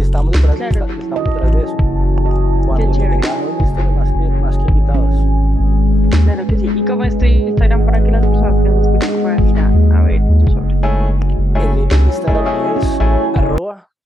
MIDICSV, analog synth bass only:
0, 0, Header, 1, 2, 480
1, 0, Start_track
1, 0, Tempo, 722892
1, 1190, Time_signature, 4, 2, 24, 8
1, 9018, End_track
2, 0, Start_track
2, 0, Title_t, "Analog synth bass"
2, 0, Program_c, 0, 38
2, 0, Note_on_c, 0, 30, 95
2, 207, Note_off_c, 0, 30, 0
2, 229, Note_on_c, 0, 37, 91
2, 339, Note_off_c, 0, 37, 0
2, 946, Note_on_c, 0, 33, 97
2, 1057, Note_off_c, 0, 33, 0
2, 1190, Note_on_c, 0, 30, 94
2, 1770, Note_off_c, 0, 30, 0
2, 1792, Note_on_c, 0, 30, 91
2, 2126, Note_off_c, 0, 30, 0
2, 2390, Note_on_c, 0, 30, 93
2, 2730, Note_off_c, 0, 30, 0
2, 2753, Note_on_c, 0, 30, 75
2, 3087, Note_off_c, 0, 30, 0
2, 3109, Note_on_c, 0, 32, 90
2, 3690, Note_off_c, 0, 32, 0
2, 3714, Note_on_c, 0, 32, 94
2, 4047, Note_off_c, 0, 32, 0
2, 4069, Note_on_c, 0, 39, 92
2, 4179, Note_off_c, 0, 39, 0
2, 4788, Note_on_c, 0, 35, 103
2, 4898, Note_off_c, 0, 35, 0
2, 5031, Note_on_c, 0, 32, 94
2, 5611, Note_off_c, 0, 32, 0
2, 5632, Note_on_c, 0, 32, 96
2, 5967, Note_off_c, 0, 32, 0
2, 6230, Note_on_c, 0, 32, 102
2, 6465, Note_off_c, 0, 32, 0
2, 6469, Note_on_c, 0, 39, 84
2, 6681, Note_off_c, 0, 39, 0
2, 6707, Note_on_c, 0, 32, 95
2, 6818, Note_off_c, 0, 32, 0
2, 6833, Note_on_c, 0, 39, 88
2, 6935, Note_off_c, 0, 39, 0
2, 6951, Note_on_c, 0, 30, 93
2, 7531, Note_off_c, 0, 30, 0
2, 7555, Note_on_c, 0, 30, 93
2, 7888, Note_off_c, 0, 30, 0
2, 7909, Note_on_c, 0, 37, 98
2, 8019, Note_off_c, 0, 37, 0
2, 8631, Note_on_c, 0, 33, 102
2, 8740, Note_off_c, 0, 33, 0
2, 8871, Note_on_c, 0, 30, 95
2, 9018, Note_off_c, 0, 30, 0
2, 9018, End_track
0, 0, End_of_file